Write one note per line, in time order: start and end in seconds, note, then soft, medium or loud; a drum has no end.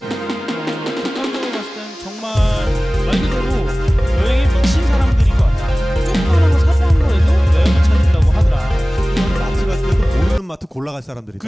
0.00 0.66 D#3 medium
0.00 0.69 F3 medium
0.00 0.19 G#3 medium
0.00 0.63 G#3 medium
0.00 0.69 C4 medium
0.00 0.19 D#4 medium
0.00 0.19 F4 medium
0.00 1.58 F4 medium
0.00 0.69 G4 medium
0.00 0.69 G#4 medium
0.00 0.19 C5 medium
0.00 0.67 C5 medium
0.00 1.59 C5 medium
0.00 0.70 D#5 medium
0.00 0.19 G5 medium
0.00 riser medium
0.11 0.34 A#4 loud
0.11 snare medium
0.11 closed hi-hat medium
0.21 0.50 F2 loud
0.21 0.46 G#3 loud
0.21 0.46 D#4 medium
0.21 0.46 F4 medium
0.21 0.46 C5 medium
0.21 0.46 F5 loud
0.30 snare medium
0.30 closed hi-hat medium
0.40 0.62 A#4 medium
0.48 0.84 C#2 loud
0.48 0.84 G#3 loud
0.48 0.84 C#4 medium
0.48 0.84 F4 medium
0.48 0.84 C5 medium
0.48 0.84 F5 loud
0.48 snare medium
0.48 closed hi-hat medium
0.67 0.91 A#4 medium
0.67 snare medium
0.67 closed hi-hat medium
0.72 closed hi-hat medium
0.85 1.12 C#3 medium
0.85 1.13 G#3 medium
0.85 1.13 C#4 medium
0.85 1.13 F4 medium
0.85 1.13 C5 medium
0.85 1.14 D#5 medium
0.85 1.13 F5 loud
0.85 snare medium
0.85 closed hi-hat medium
0.97 1.19 G#4 medium
0.97 snare medium
1.05 snare medium
1.05 closed hi-hat medium
1.13 1.41 C#2 loud
1.13 1.61 C#3 medium
1.13 1.41 G#3 medium
1.13 1.61 C#4 medium
1.13 1.41 C#4 medium
1.13 1.62 F4 medium
1.13 1.41 F4 medium
1.13 1.41 C5 medium
1.13 1.62 C5 medium
1.13 1.41 G#5 loud
1.13 snare medium
1.17 1.63 D#5 medium
1.24 1.47 G#4 medium
1.24 snare loud
1.24 closed hi-hat medium
1.34 snare medium
1.43 1.62 C#2 loud
1.43 1.62 G#3 medium
1.43 1.62 C#4 medium
1.43 1.62 F4 medium
1.43 1.62 C5 medium
1.43 1.62 G#5 medium
1.43 snare loud
1.43 closed hi-hat medium
1.53 2.31 G#4 medium
1.53 snare medium
1.62 swell medium
2.18 high tom medium
2.29 mid tom medium
2.37 2.64 F1 loud
2.37 2.64 G#3 medium
2.37 2.64 D#4 medium
2.37 2.64 F4 medium
2.37 2.60 C5 loud
2.37 2.64 C5 medium
2.37 2.64 F5 loud
2.37 kick loud
2.37 closed hi-hat medium
2.37 crash loud
2.56 closed hi-hat medium
2.66 2.92 F1 loud
2.66 2.92 G#3 medium
2.66 2.92 D#4 medium
2.66 2.92 F4 medium
2.66 2.89 A#4 medium
2.66 2.92 C5 medium
2.66 2.92 G5 medium
2.75 closed hi-hat medium
2.94 3.21 F1 loud
2.94 3.21 G#3 medium
2.94 3.21 D#4 medium
2.94 3.21 F4 medium
2.94 3.09 G4 medium
2.94 3.21 C5 medium
2.94 3.21 G5 medium
2.94 closed hi-hat medium
2.99 closed hi-hat medium
3.13 3.36 G4 loud
3.13 snare loud
3.13 closed hi-hat medium
3.23 3.49 F1 loud
3.23 3.48 G#3 loud
3.23 3.48 D#4 medium
3.23 3.48 F4 medium
3.23 3.48 C5 medium
3.23 3.48 F5 loud
3.32 cross-stick medium
3.32 closed hi-hat medium
3.42 3.64 G4 loud
3.50 3.86 F1 loud
3.50 3.86 G#3 loud
3.50 3.86 D#4 medium
3.50 3.86 F4 medium
3.50 3.86 C5 medium
3.50 3.86 F5 loud
3.50 closed hi-hat medium
3.69 3.92 G4 medium
3.69 open hi-hat loud
3.74 closed hi-hat medium
3.88 4.15 A#1 loud
3.88 4.15 G#3 medium
3.88 4.15 C#4 medium
3.88 4.15 F4 medium
3.88 4.15 A#4 medium
3.88 4.15 F5 loud
3.88 kick loud
3.88 closed hi-hat medium
3.98 4.21 C5 loud
3.98 cross-stick medium
4.07 closed hi-hat medium
4.18 4.43 A#1 loud
4.18 4.43 G#3 medium
4.18 4.43 C#4 medium
4.18 4.43 F4 medium
4.18 4.43 A#4 medium
4.18 4.43 G5 medium
4.26 4.49 C5 loud
4.26 closed hi-hat medium
4.45 4.72 A#1 loud
4.45 4.72 G#3 medium
4.45 4.72 C#4 medium
4.45 4.72 F4 medium
4.45 4.72 A#4 medium
4.45 4.72 G5 medium
4.45 closed hi-hat medium
4.50 closed hi-hat medium
4.55 5.32 C#5 medium
4.64 snare loud
4.64 closed hi-hat medium
4.74 5.00 A#1 loud
4.74 4.99 G#3 loud
4.74 4.99 C#4 medium
4.74 4.99 F4 medium
4.74 4.99 A#4 medium
4.74 4.99 F5 loud
4.82 closed hi-hat medium
4.93 cross-stick medium
4.93 snare soft
5.01 5.37 A#1 loud
5.01 5.37 G#3 loud
5.01 5.37 C#4 medium
5.01 5.37 F4 medium
5.01 5.37 A#4 medium
5.01 5.37 F5 loud
5.01 closed hi-hat medium
5.12 kick medium
5.20 kick loud
5.20 open hi-hat medium
5.25 closed hi-hat medium
5.39 5.66 F1 loud
5.39 5.66 G#3 medium
5.39 5.66 D#4 medium
5.39 5.66 F4 medium
5.39 5.66 C5 medium
5.39 5.62 D#5 loud
5.39 5.66 F5 loud
5.39 kick loud
5.39 closed hi-hat medium
5.58 closed hi-hat medium
5.68 5.94 F1 loud
5.68 5.94 G#3 medium
5.68 5.94 D#4 medium
5.68 5.94 F4 medium
5.68 5.91 C5 loud
5.68 5.94 C5 medium
5.68 5.94 G5 medium
5.77 closed hi-hat medium
5.96 6.27 F1 loud
5.96 6.23 G#3 medium
5.96 6.23 D#4 medium
5.96 6.23 F4 medium
5.96 6.11 A#4 medium
5.96 6.23 C5 medium
5.96 6.23 G5 medium
5.96 closed hi-hat soft
6.01 closed hi-hat medium
6.14 6.38 A#4 loud
6.14 snare loud
6.14 closed hi-hat medium
6.25 6.51 F2 loud
6.25 6.50 G#3 loud
6.25 6.50 D#4 medium
6.25 6.50 F4 medium
6.25 6.50 C5 medium
6.25 6.50 F5 loud
6.33 cross-stick medium
6.33 closed hi-hat medium
6.44 6.66 A#4 loud
6.52 6.88 C#2 loud
6.52 6.88 G#3 loud
6.52 6.88 C#4 medium
6.52 6.88 F4 medium
6.52 6.88 C5 medium
6.52 6.88 F5 loud
6.52 closed hi-hat medium
6.71 6.94 A#4 medium
6.71 open hi-hat medium
6.77 closed hi-hat medium
6.90 7.17 C#2 loud
6.90 7.17 G#3 loud
6.90 7.17 C#4 medium
6.90 7.17 F4 medium
6.90 7.17 C5 medium
6.90 7.17 F5 loud
6.90 kick loud
6.90 closed hi-hat medium
7.01 7.23 D#5 medium
7.01 cross-stick medium
7.09 closed hi-hat medium
7.19 7.45 C#2 loud
7.19 7.45 G#3 medium
7.19 7.45 C#4 medium
7.19 7.45 F4 medium
7.19 7.45 C5 medium
7.19 7.45 G#5 medium
7.28 7.51 C#5 loud
7.28 closed hi-hat medium
7.47 7.74 C#2 loud
7.47 7.74 G#3 medium
7.47 7.74 C#4 medium
7.47 7.74 F4 medium
7.47 7.74 C5 medium
7.47 7.74 G#5 medium
7.47 closed hi-hat soft
7.52 closed hi-hat medium
7.57 8.34 C5 medium
7.66 snare loud
7.66 closed hi-hat medium
7.76 8.02 C#2 loud
7.76 8.01 G#3 loud
7.76 8.01 C#4 medium
7.76 8.01 F4 medium
7.76 8.01 C5 medium
7.76 8.01 F5 loud
7.84 closed hi-hat medium
7.95 cross-stick medium
7.95 snare soft
8.03 8.39 C#2 loud
8.03 8.39 G#3 medium
8.03 8.39 C#4 medium
8.03 8.39 F4 medium
8.03 8.39 C5 medium
8.03 8.39 G#5 loud
8.03 closed hi-hat medium
8.14 kick medium
8.22 kick loud
8.22 open hi-hat medium
8.27 closed hi-hat medium
8.41 8.68 F1 loud
8.41 8.68 G#3 medium
8.41 8.68 D#4 medium
8.41 8.68 F4 medium
8.41 8.68 C5 medium
8.41 8.64 C5 loud
8.41 8.68 F5 loud
8.41 kick loud
8.41 closed hi-hat medium
8.60 closed hi-hat medium
8.70 8.96 F1 loud
8.70 8.96 G#3 medium
8.70 8.96 D#4 medium
8.70 8.96 F4 medium
8.70 8.93 A#4 loud
8.70 8.96 C5 medium
8.70 8.96 G5 loud
8.79 closed hi-hat medium
8.98 9.25 F1 loud
8.98 9.25 G#3 medium
8.98 9.25 D#4 medium
8.98 9.25 F4 medium
8.98 9.13 G4 medium
8.98 9.25 C5 medium
8.98 9.25 G5 medium
8.98 closed hi-hat soft
9.03 closed hi-hat medium
9.17 9.40 G4 loud
9.17 snare loud
9.17 closed hi-hat medium
9.27 9.53 F1 loud
9.27 9.52 G#3 loud
9.27 9.52 D#4 medium
9.27 9.52 F4 medium
9.27 9.52 C5 medium
9.27 9.52 F5 loud
9.36 cross-stick medium
9.36 closed hi-hat medium
9.46 9.68 G4 loud
9.54 9.90 F1 loud
9.54 9.90 G#3 loud
9.54 9.90 D#4 medium
9.54 9.90 F4 medium
9.54 9.90 C5 medium
9.54 9.90 F5 loud
9.54 closed hi-hat medium
9.73 9.96 G4 medium
9.73 open hi-hat medium
9.78 closed hi-hat medium
9.92 10.19 A#1 loud
9.92 10.19 G#3 medium
9.92 10.19 C#4 medium
9.92 10.19 F4 medium
9.92 10.19 A#4 medium
9.92 10.19 F5 loud
9.92 kick loud
9.92 closed hi-hat medium
10.03 10.25 C5 medium
10.03 cross-stick medium
10.11 closed hi-hat medium
10.21 10.38 A#1 loud
10.21 10.38 G#3 medium
10.21 10.38 C#4 medium
10.21 10.38 F4 medium
10.21 10.38 A#4 medium
10.21 10.38 G5 medium
10.30 10.38 C5 loud
10.30 closed hi-hat medium